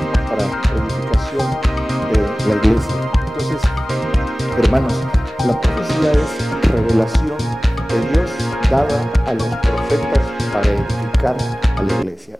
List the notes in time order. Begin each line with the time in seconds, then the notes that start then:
Already playing: A#3 C4 D#4 G4 A#4 C5 D#5 C6
0.02 closed hi-hat, high conga
0.13 C2 A#3 C4 D#4 G4 C5, kick, closed hi-hat
0.27 closed hi-hat, muted conga
0.39 C3, open hi-hat
0.51 C4 D#4 A#4, muted picked electric bass stroke, closed hi-hat
0.64 C2, kick, clap, closed hi-hat, muted conga
0.77 closed hi-hat, high conga, low conga
0.89 C3, open hi-hat, low conga
1.02 closed hi-hat
1.13 C2 C4 D#4 G4, kick, closed hi-hat, muted conga
1.27 clap, closed hi-hat
1.38 C3 G5, muted clean electric guitar stroke, open hi-hat, high conga
1.52 muted picked electric bass stroke, closed hi-hat, muted conga
1.63 C2 A#3 C4 D#4 G4 A#4 D#5, kick, clap, closed hi-hat
1.77 closed hi-hat, high woodblock
1.89 C3 A#3 C4 D#4 G4 D#5, open hi-hat
2.02 closed hi-hat, muted conga, high conga
2.13 C2 A#3 C4 D#4 G4 C5, kick, closed hi-hat
2.27 closed hi-hat
2.39 C3, open hi-hat, muted conga
2.51 C4 D#4 A#4, muted picked electric bass stroke, closed hi-hat
2.64 C2, kick, clap, closed hi-hat
2.77 closed hi-hat, high conga, low conga
2.89 C3, open hi-hat, muted conga, low conga
3.02 closed hi-hat
3.13 C2 C4 D#4 C5, kick, closed hi-hat
3.27 closed hi-hat, muted conga
3.38 C3, muted clean electric guitar stroke, open hi-hat, high conga
3.52 muted picked electric bass stroke, closed hi-hat
3.63 C2 C4 D#4 A#4, kick, clap, closed hi-hat
3.77 closed hi-hat, muted conga, high woodblock
3.89 C3 A#3 C4 D#4 G4 C5, open hi-hat
4.02 closed hi-hat, high conga
4.13 C2 A#3 C4 D#4 F4 G4 C5, kick, closed hi-hat, muted conga
4.27 closed hi-hat
4.39 C3, open hi-hat
4.51 C4 D#4 G4, muted picked electric bass stroke, closed hi-hat, low conga
4.64 C2, kick, clap, closed hi-hat, muted conga
4.76 closed hi-hat, high conga, low conga
4.89 C3, open hi-hat, low conga
5.02 closed hi-hat, muted conga
5.13 C2 C4 D#4 F4, kick, closed hi-hat
5.27 clap, closed hi-hat
5.38 C3 G5, muted clean electric guitar stroke, open hi-hat, high conga
5.52 muted picked electric bass stroke, closed hi-hat, muted conga
5.63 C2 A#3 C4 D#4 G4 A#4 D#5 F5, kick, clap, closed hi-hat, high tom
5.77 closed hi-hat, high tom, high woodblock
5.89 C3 A#3 C4 D#4 G4 D#5, snare, open hi-hat, muted conga
6.02 snare, closed hi-hat, high conga
6.13 A#1 A#3 C#4 F4 G#4 A#4 C5 G#5, kick, closed hi-hat, crash
6.27 closed hi-hat
6.39 A#2, open hi-hat
6.51 C#4 G#4 A#4, muted picked electric bass stroke, closed hi-hat, muted conga
6.64 A#1, kick, clap, closed hi-hat
6.77 closed hi-hat, high conga, low conga
6.89 A#2, open hi-hat, muted conga, low conga
7.02 closed hi-hat
7.14 A#1 C#4 G#4 A#4, kick, closed hi-hat
7.27 closed hi-hat
7.39 A#2, muted clean electric guitar stroke, open hi-hat, muted conga, high conga
7.52 muted picked electric bass stroke, closed hi-hat
7.64 A#1 C#4 G#4 A#4, kick, clap, closed hi-hat
7.77 closed hi-hat, muted conga, high woodblock
7.89 A#2 A#3 C#4 F4 G#4 C5, open hi-hat
8.02 closed hi-hat, high conga
8.13 A#1 A#3 C#4 F4 G#4 A#4 C5, kick, closed hi-hat
8.27 closed hi-hat, muted conga
8.39 A#2, open hi-hat
8.52 C#4 G#4 A#4, muted picked electric bass stroke, closed hi-hat
8.64 A#1, kick, clap, closed hi-hat, muted conga
8.77 closed hi-hat, high conga, low conga
8.90 A#2, open hi-hat, low conga
9.02 closed hi-hat
9.13 A#1 C#4 G#4 A#4, kick, closed hi-hat, muted conga
9.27 clap, closed hi-hat
9.39 A#2 C#5, muted clean electric guitar stroke, open hi-hat, high conga
9.52 F5, muted picked electric bass stroke, closed hi-hat, muted conga
9.63 A#1 A#3 C#4 F4 G#4 C5 C#5 G#5, kick, clap, closed hi-hat
9.78 closed hi-hat, high woodblock
9.89 A#2 A#3 C#4 F4 G#4 C#5, open hi-hat
10.02 closed hi-hat, muted conga, high conga
10.14 A#1 A#3 C#4 F4 G#4 A#4 C5, kick, closed hi-hat
10.28 closed hi-hat
10.40 A#2, open hi-hat, muted conga
10.51 C#4 G#4 A#4, muted picked electric bass stroke, closed hi-hat
10.64 A#1, kick, clap, closed hi-hat
10.78 closed hi-hat, high conga, low conga
10.89 A#2, open hi-hat, muted conga, low conga
11.02 closed hi-hat
11.13 A#1 C#4 G#4 A#4, kick, closed hi-hat
11.27 closed hi-hat, muted conga
11.38 A#2, muted clean electric guitar stroke, open hi-hat, high conga
11.52 muted picked electric bass stroke, closed hi-hat
11.63 A#1 C#4 G#4 A#4, kick, clap, closed hi-hat
11.77 closed hi-hat, muted conga, high woodblock
11.89 A#2 A#3 C#4 F4 G#4 C5, open hi-hat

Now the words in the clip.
para edificación de la iglesia. Entonces, hermanos, la profecía es revelación de Dios dada a los profetas para edificar a la iglesia.